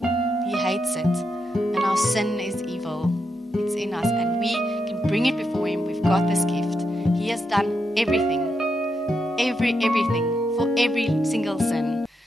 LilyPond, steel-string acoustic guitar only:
\new Staff \with { instrumentName = "Steel-string acoustic guitar" } { \clef bass \time 4/4 \key ees \minor \tempo 4 = 60 << { ces'4 f'8 aes4 ces'4 aes8 | bes4 ees'8 aes8 <f aes d' f'>4 f'8 aes8 | des'4 ges'8 bes4 des'4 bes8 | } \\ { f,4 f4 ces4 f4 | bes,4 ees4 bes,4 f4 | ees,4 ees4 bes,4 ees4 | } >> }